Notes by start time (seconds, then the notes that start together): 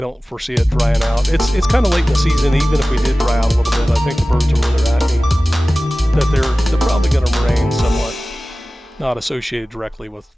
0.57 G1 A#3 D4 F4 A4, kick, closed hi-hat
0.72 high conga
0.80 closed hi-hat
0.95 closed hi-hat
1.02 clap
1.17 closed hi-hat
1.25 G1, closed hi-hat
1.39 A#3 F4 G4 A4, closed hi-hat
1.47 closed hi-hat
1.62 G1 D6
1.70 A#1 D6, kick, closed hi-hat
1.85 closed hi-hat
1.92 clap
2.07 cross-stick, closed hi-hat, high conga
2.15 D6, closed hi-hat
2.30 D6, closed hi-hat
2.38 G1 E4, closed hi-hat
2.53 high conga
2.60 D6, cross-stick, closed hi-hat
2.75 closed hi-hat
2.83 clap
2.97 cross-stick, closed hi-hat
3.05 G1, cross-stick, closed hi-hat
3.20 A#3 F4 G4 A4 C6, closed hi-hat
3.28 closed hi-hat
3.43 C2, closed hi-hat
3.50 kick, closed hi-hat
3.65 G1 D6, closed hi-hat
3.73 clap
3.88 D2, kick, closed hi-hat, high conga
3.95 A#5, closed hi-hat
4.10 closed hi-hat
4.18 C2 E4 G4, kick, closed hi-hat
4.33 high conga
4.40 closed hi-hat
4.55 closed hi-hat
4.63 clap
4.78 closed hi-hat
4.86 C2, closed hi-hat
5.01 C4 D4 E4 A#4, closed hi-hat
5.08 closed hi-hat
5.23 C2 D6
5.31 E2 D6, kick, closed hi-hat
5.46 closed hi-hat
5.53 clap
5.68 cross-stick, closed hi-hat, high conga
5.76 A3 C4 D6, closed hi-hat
5.91 D6, closed hi-hat
5.99 A1, closed hi-hat
6.13 high conga
6.21 D6, cross-stick, closed hi-hat
6.36 kick, closed hi-hat
6.44 clap
6.59 cross-stick, closed hi-hat
6.66 A1, cross-stick, closed hi-hat
6.81 C4 E4 G4 A4 D6, closed hi-hat
6.89 D6, closed hi-hat
7.04 D2, closed hi-hat
7.11 kick, closed hi-hat
7.26 A1, closed hi-hat
7.34 clap
7.49 C4 E4 G4 A4, kick, closed hi-hat, high conga
7.56 A2, closed hi-hat
7.71 A2, closed hi-hat
7.79 G1 A#3 F4 G4 A4, kick, crash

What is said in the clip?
don't foresee it drying out. It's it's kind of late in the season. Even if we did dry out a little bit, I think the birds are where they're at. Need that they're they're probably going to remain somewhat not associated directly with